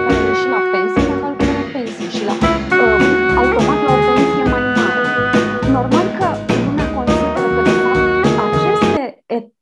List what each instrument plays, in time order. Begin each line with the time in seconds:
Already playing: tenor saxophone F#4
0.09 picked electric bass F#1, grand piano A#3 C#4 F#4, clean electric guitar C#4 F#4 A#4 C#5, kick, snare, crash
0.96 picked electric bass F#1, grand piano A#3 C#4 F#4, clean electric guitar C#4 F#4 A#4 C#5, kick, snare
1.39 picked electric bass F#1, grand piano A#3 C#4 F#4, clean electric guitar C#4 F#4 A#4 C#5, kick, snare, crash
1.85 snare
1.99 snare
2.14 snare
2.28 snare
2.41 picked electric bass C#2, grand piano G#3 C#4 E4, tenor saxophone E4, kick, snare, crash
2.70 grand piano G#3 C#4 D#4, tenor saxophone F#4, closed hi-hat, muted conga
2.85 picked electric bass C#2
2.99 picked electric bass D#2, grand piano G#3 C#4 F#4, clean electric guitar C#4 E4 G#4 C#5, finger snap, snare, closed hi-hat, high conga
3.29 picked electric bass C#2, grand piano G#3 C#4 E4, kick, closed hi-hat
3.44 closed hi-hat
3.52 tenor saxophone A#4
3.58 grand piano G#3 C#4 D#4, tenor saxophone G#4, snare, closed hi-hat, low conga
3.87 picked electric bass D#2, grand piano G#3 C#4 F#4, closed hi-hat, muted conga, low conga
4.02 closed hi-hat
4.15 picked electric bass E2, grand piano G#3 C#4 E4, clean electric guitar C#4 E4 G#4 C#5, finger snap, snare, closed hi-hat, high conga
4.31 high conga
4.45 picked electric bass G#1, grand piano G#3 B3 D#4, tenor saxophone B3, clean electric guitar D#4 G#4 B4 D#5, kick, closed hi-hat
4.75 snare, closed hi-hat
5.04 grand piano G#3 B3 D#4, closed hi-hat, muted conga
5.18 picked electric bass G#1
5.33 picked electric bass G#1, grand piano G#3 B3 F#4, clean electric guitar D#4 G#4 B4 D#5, finger snap, snare, closed hi-hat, high conga
5.62 picked electric bass A#1, grand piano G#3 B3 D#4, kick, closed hi-hat
5.91 grand piano G#3 B3 D#4, snare, closed hi-hat
6.20 picked electric bass G#1, grand piano G#3 B3 D#4, closed hi-hat, muted conga
6.34 closed hi-hat
6.48 picked electric bass A#1, grand piano G#3 B3 C#4, clean electric guitar D#4 G#4 B4 D#5, finger snap, snare, closed hi-hat, high conga
6.65 high conga
6.78 picked electric bass D2, grand piano G#3 B3 D#4, clean electric guitar D#4 G#4 B4 D#5, kick, closed hi-hat
7.07 picked electric bass D#2, grand piano F#3 A#3 D#4, tenor saxophone D#4, kick, snare, closed hi-hat, muted conga
7.36 grand piano F#3 A#3 C#4, tenor saxophone F#4, closed hi-hat, muted conga
7.51 picked electric bass D#2
7.65 picked electric bass E2, grand piano F#3 A#3 D#4, clean electric guitar D#4 F#4 A#4 D#5, finger snap, snare, closed hi-hat, high conga
7.94 picked electric bass D#2, grand piano F#3 A#3 D#4, kick, closed hi-hat
8.23 grand piano F#3 A#3 D#4, tenor saxophone G#4, snare, closed hi-hat, low conga
8.52 picked electric bass E2, grand piano F#3 A#3 D#4, closed hi-hat, muted conga, low conga
8.81 picked electric bass F#2, grand piano F#3 A#3 C#4, clean electric guitar D#4 F#4 A#4 D#5, finger snap, snare, closed hi-hat, high conga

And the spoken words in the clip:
care au ieșit la pensie, la calcularea pensiei și la uh, automat la o pensie mai mare. Normal că lumea consideră că, de fapt, aceste, et,